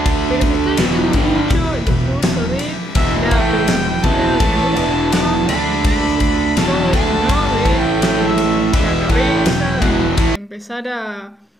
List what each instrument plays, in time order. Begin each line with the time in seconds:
Already playing: fingered electric bass D2, overdriven electric guitar D3 A3 D4, tonewheel organ A3 D4 A4 D5
0.06 kick, ride
0.41 tonewheel organ A3 D4 A4 D5, kick, ride
0.77 fingered electric bass E1, overdriven electric guitar E2 B2 E3, tonewheel organ B3 E4 G4 B4, snare, ride
1.13 fingered electric bass G1, overdriven electric guitar G2 D3 G3, kick, ride
1.50 fingered electric bass E1, overdriven electric guitar E2 B2, kick, ride
1.87 fingered electric bass E1, overdriven electric guitar E2 B2, kick, ride
2.23 fingered electric bass E1, overdriven electric guitar E2 B2, snare, ride
2.59 tonewheel organ B3 E4 G4 D5, ride
2.95 fingered electric bass E1, overdriven electric guitar E2 B2 E3, tonewheel organ B3 E4 G4 B4, harmonica E5, kick, ride
3.31 fingered electric bass A1, overdriven electric guitar A2 E3 A3, tonewheel organ B3 E4 G4 B4, harmonica G5, kick, ride
3.68 fingered electric bass E1, overdriven electric guitar E2 B2, snare, ride
4.04 fingered electric bass E1, overdriven electric guitar E2 B2 E3, harmonica A5, kick, ride
4.39 fingered electric bass A1, overdriven electric guitar A2 E3 A3, kick, ride
4.76 fingered electric bass E1, overdriven electric guitar E2 B2 E3, ride
5.12 harmonica D5 F#5 A5, snare, ride
5.48 fingered electric bass D2, overdriven electric guitar D3 A3 D4, tonewheel organ A3 D4 A4 D5, harmonica B5, ride
5.84 harmonica B5, kick, ride
6.20 tonewheel organ A3 D4 A4 D5, kick, ride
6.57 fingered electric bass E1, overdriven electric guitar E2 B2 E3, tonewheel organ B3 E4 G4 B4, harmonica A5, snare, ride
6.93 fingered electric bass D2, overdriven electric guitar D3 A3 D4, harmonica A5, kick, ride
7.29 fingered electric bass G1, overdriven electric guitar G2 D3 G3, kick, ride
7.65 fingered electric bass A1, overdriven electric guitar A2 E3 A3, tonewheel organ A3 E4 A4 E5, kick, ride
7.79 harmonica G5
8.02 snare, ride
8.27 harmonica E5
8.37 tonewheel organ A3 E4 A4 B4, ride
8.73 fingered electric bass E1, overdriven electric guitar E2 B2 E3, tonewheel organ B3 E4 G4 B4, harmonica G4 B4 E5, kick, ride
9.09 fingered electric bass A1, overdriven electric guitar A2 E3 A3, tonewheel organ B3 E4 G4 B4, harmonica G5, kick, ride
9.45 fingered electric bass E1, overdriven electric guitar E2 B2, snare, ride
9.80 fingered electric bass E1, overdriven electric guitar E2 B2 E3, harmonica F#5, kick, ride
10.17 fingered electric bass A1, overdriven electric guitar A2 E3 A3, kick, ride